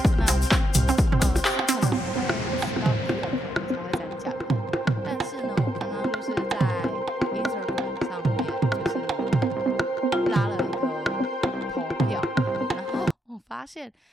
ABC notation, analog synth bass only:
X:1
M:4/4
L:1/16
Q:"Swing 16ths" 1/4=128
K:Dblyd
V:1 name="Analog synth bass" clef=bass
z C,, C,, z3 C,, z3 C,, z4 z | z C,, C,, z3 C,, z3 C,, z3 C,, z | z C,, C,, z3 C,, z3 C,, z3 C,, z | z C,, C,, z3 C,, z3 C,, z3 C,, z |
z C,, C,, z3 C,, z3 C,, z3 C,, z | z C,, C,, z3 C,, z3 C,, z3 C,, z | z C,, C,, z3 C,, z3 C,, z3 C,, z |]